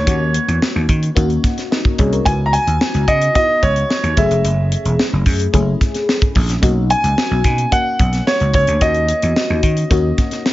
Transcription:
Already playing: C#5
0.06 D#2 A#3 C#4 D#4 F#4, kick, closed hi-hat
0.34 closed hi-hat
0.48 E2, closed hi-hat
0.62 snare
0.76 D#2
0.89 D#3, kick, closed hi-hat
1.03 closed hi-hat
1.15 D#2 A#3 C#4 D#4 F#4, kick, closed hi-hat
1.30 closed hi-hat
1.44 kick, snare, closed hi-hat
1.58 snare, closed hi-hat
1.71 A#4 D#5, snare
1.85 kick
1.99 C2 G#4 C#5, kick, closed hi-hat
2.13 D#4 A#4, closed hi-hat
2.25 C#2 B3 D#4 E4 F#4 G#5, kick, closed hi-hat
2.46 A#5
2.53 G#5, closed hi-hat
2.67 D#2, closed hi-hat
2.81 snare
2.94 C#2, closed hi-hat
3.08 C#3 D#5, kick, closed hi-hat
3.22 closed hi-hat
3.34 B3 D#4 E4 F#4 D#5, kick, closed hi-hat
3.63 C#2 C#5, kick, closed hi-hat
3.76 closed hi-hat
3.90 snare
4.03 D#2, closed hi-hat
4.17 F#1 A3 C#4 E4 G#4 E5, kick, closed hi-hat
4.30 F1, closed hi-hat
4.44 F#1, closed hi-hat
4.72 closed hi-hat
4.85 E1, closed hi-hat
4.99 snare
5.13 F#1
5.26 F#2, kick, open hi-hat
5.40 closed hi-hat
5.53 F#1 A3 C#4 E4 G#4, kick, closed hi-hat
5.81 kick, snare, closed hi-hat
5.94 snare, closed hi-hat
6.09 snare
6.22 kick, closed hi-hat
6.35 A#1, kick, open hi-hat
6.49 snare, closed hi-hat
6.62 B1 A#3 C#4 D#4 F#4, kick, closed hi-hat
6.90 G#5, closed hi-hat
7.04 C#2, closed hi-hat
7.18 snare
7.31 B1
7.44 B2, kick, snare, closed hi-hat
7.58 closed hi-hat
7.71 A#3 C#4 D#4 F#4 F#5, kick, closed hi-hat
7.99 B1, kick, closed hi-hat
8.13 snare, closed hi-hat
8.27 C#5, snare
8.40 C#2, closed hi-hat
8.54 C#2 C#5, kick, closed hi-hat
8.67 D2, closed hi-hat
8.81 D#2 A#3 C#4 D#4 F#4 D#5, kick, closed hi-hat
8.95 closed hi-hat
9.09 closed hi-hat
9.22 E2, closed hi-hat
9.36 snare
9.50 D#2
9.63 D#3, kick, closed hi-hat
9.77 closed hi-hat
9.90 D#2 A#3 C#4 D#4 F#4, kick, closed hi-hat
10.18 kick, snare, closed hi-hat
10.31 snare, closed hi-hat
10.46 snare

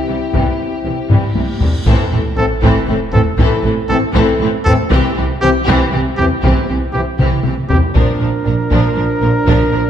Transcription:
Already playing: C4 E4 G4
0.08 C2 C3 E3 G3
0.33 C2 C3 E3 G3, taiko, cymbal swell
0.84 C2 C3 E3 G3
1.10 C2 C3 E3 G3, taiko low-mid
1.35 C2 C3 E3 C4, taiko high
1.61 C2 C3 E3 G3, taiko low
1.86 A1 A2 E3 C4 A4, taiko, sub drop
2.11 A1 A2 E3 C4 A4
2.37 A1 A2 E3 C4 A4
2.61 A1 A2 E3 C4 A4, taiko
2.88 A1 A2 E3 C4 A4
3.12 A1 A2 E3 C4 A4, taiko low
3.39 A1 A2 E3 C4 A4, taiko
3.64 A1 A2 E3 C4 A4
3.89 A1 A2 E3 C4 A4
4.14 A1 A2 E3 C4 A4, taiko
4.40 A1 A2 E3 C4 A4
4.65 A1 A2 E3 C4 A4, taiko low
4.90 C2 C3 E3 C4 G4, taiko
5.16 C2 C3 E3 C4 G4
5.41 C2 C3 E3 C4 G4
5.67 C2 C3 E3 C4 G4, taiko
5.91 C2 C3 E3 C4 G4
6.17 C2 C3 E3 C4 G4, taiko low
6.43 C2 C3 E3 C4 G4, taiko
6.68 C2 C3 E3 C4 G4
6.93 C2 C3 E3 C4 G4
7.19 C2 C3 E3 C4 G4, taiko mid
7.44 C2 C3 E3 C4 G4, taiko mid
7.69 C2 C3 E3 C4 G4, taiko low
7.94 A#1 A#2 F3 D4 A#4, taiko
8.20 A#1 A#2 F3 D4 A#4
8.45 A#1 A#2 F3 D4 A#4
8.70 A#1 A#2 F3 D4 A#4, taiko
8.95 A#1 A#2 F3 D4 A#4
9.21 A#1 A#2 F3 D4 A#4
9.46 A#1 A#2 F3 D4 A#4, taiko
9.71 A#1 A#2 F3 D4 A#4

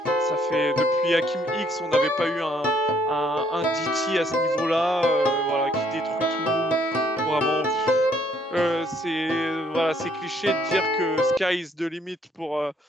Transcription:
0.05 D3 F#4 A4 C5
0.52 C5
0.76 D3 C5
1.22 F#4
1.47 D3 A4
1.93 D5
2.19 D3
2.64 A4
2.89 A2
3.37 C#5
3.62 A2 E4
3.86 G4
4.31 E2 C5
4.58 D5
4.77 G#4
5.03 E2 C5
5.25 G#4
5.49 E4
5.74 A2 A3 C#4 E4
6.20 C#4 E4
6.46 A2 G4
6.71 E4
6.91 A3 G4
7.17 A2 A4
7.41 G4
7.64 A4
7.87 A2 C5
8.12 C#5
8.33 C#4
8.57 A2 C#4 G4
9.29 A2 G4
9.75 C#4
10.00 A2 G4
10.46 C#4 E4
10.71 A2 A4
11.18 G4 C5

